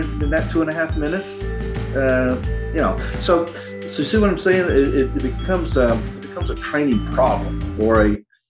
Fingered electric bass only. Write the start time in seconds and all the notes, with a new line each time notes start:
Already playing: A1
0.38 A1
1.41 A1
1.75 A1
2.28 E1
2.44 A1
3.14 A1
4.86 A1
5.89 A1
6.92 A1
7.62 E1
7.95 A1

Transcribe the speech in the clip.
in, in, that two and a half minutes. Uh, you know so so you see what i'm saying it, it becomes um, it becomes a training problem or a